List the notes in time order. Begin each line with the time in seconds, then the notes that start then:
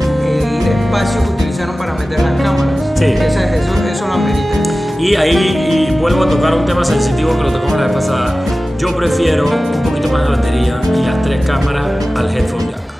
Already playing: D3 C4
0.00 D2 F3 A#3 D4, cross-stick, closed hi-hat, shaker
0.20 closed hi-hat
0.40 A#3, kick, closed hi-hat, shaker
0.60 G#1 G#2 F#3 C4 F4, kick, cross-stick, closed hi-hat, shaker
0.80 closed hi-hat, shaker
0.99 F#3 C4 F4, closed hi-hat, shaker
1.19 D#2, kick, closed hi-hat, shaker
1.38 D#2 D#3 F#3 C4 F4, kick, cross-stick, closed hi-hat, shaker
1.58 D#2, closed hi-hat, shaker
1.78 closed hi-hat, shaker
1.97 kick, closed hi-hat, shaker
2.16 C#2 C#3 F3 A#3 C4 F4, kick, cross-stick, closed hi-hat, shaker
2.37 C#4, closed hi-hat, shaker
2.56 F3 A#3 C4, cross-stick, closed hi-hat
2.76 G#1, closed hi-hat, shaker
2.80 D#4
2.95 G#1 G#2 F3 A#3 C4, kick, closed hi-hat, shaker
3.01 D#4
3.15 G#1 F3 A#3 C4, cross-stick, closed hi-hat, shaker
3.20 D#4
3.35 closed hi-hat
3.55 F4, kick, closed hi-hat, shaker
3.73 F2 D#3 G#3 C4, kick, cross-stick, closed hi-hat, shaker
3.94 G#4, closed hi-hat, shaker
4.13 D#3 G#3 C4, closed hi-hat
4.33 F2, kick, closed hi-hat, shaker
4.52 E2 E3 G#3 D4 F#4, kick, cross-stick, closed hi-hat, shaker
4.72 B1, closed hi-hat, shaker
4.92 closed hi-hat, shaker
5.11 kick, closed hi-hat, shaker
5.30 D#2 D#3 G3 C4 F4, kick, cross-stick, closed hi-hat, shaker
5.35 G4
5.50 D#4, closed hi-hat, shaker
5.69 G3 C4 F4, cross-stick, closed hi-hat, shaker
5.89 A#1, closed hi-hat, shaker
6.08 A#1 A#2 G3 C4 F4, kick, closed hi-hat, shaker
6.13 D4
6.28 A#1 G3 C4 F4, cross-stick, closed hi-hat, shaker
6.48 closed hi-hat
6.68 C4, kick, closed hi-hat, shaker
6.88 B1 B2 A3 D#4 G#4, kick, cross-stick, closed hi-hat, shaker
6.92 G#4
7.08 F4, closed hi-hat, shaker
7.27 A3 D#4 G#4, closed hi-hat, shaker
7.47 F#2, kick, closed hi-hat, shaker
7.67 F#2 F#3 A3 D#4 G#4, kick, cross-stick, closed hi-hat, shaker
7.71 D#4
7.86 F#2, closed hi-hat, shaker
8.07 closed hi-hat, shaker
8.26 C#4, kick, closed hi-hat, shaker
8.45 A#1 A#3 D4 A4 C5, kick, cross-stick, closed hi-hat, shaker
8.49 F4
8.66 closed hi-hat, shaker
8.86 cross-stick, closed hi-hat, shaker
9.05 F2 D4 A4 C5, closed hi-hat, shaker
9.10 C4
9.25 F2 F3, kick, closed hi-hat, shaker
9.44 F2 D4 A4 C5, cross-stick, closed hi-hat, shaker
9.50 A#3
9.65 closed hi-hat, shaker
9.84 A#3 D#4 G4, kick, closed hi-hat, shaker
9.90 D4
10.03 C2 C3, kick, cross-stick, closed hi-hat, shaker
10.09 C4
10.24 closed hi-hat, shaker
10.29 A#3
10.43 A#3 D#4 G4, closed hi-hat, shaker
10.63 D#2, kick, closed hi-hat, shaker
10.82 F2 F3 C4 D#4 A4, kick, cross-stick, closed hi-hat, shaker
10.87 A3
11.02 C2 C4 D#4 A4, closed hi-hat, shaker
11.23 closed hi-hat
11.42 kick, closed hi-hat, shaker
11.61 A#1 D4 A4 C5, kick, cross-stick, closed hi-hat
11.81 G3, closed hi-hat
12.00 D4 A4 C5, cross-stick, closed hi-hat
12.05 A3
12.19 F2, closed hi-hat
12.39 F2 F3 D4 A4 C5, kick, closed hi-hat
12.46 A#3
12.59 F2 D4 A4 C5, cross-stick, closed hi-hat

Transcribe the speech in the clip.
el espacio que utilizaron para meter las cámaras, Sí. Esa- eso, eso lo amerita. Y ahí y vuelvo a tocar un tema sensitivo que lo tocamos la vez pasada. Yo prefiero un poquito más de batería y las tres cámaras al headphone jack.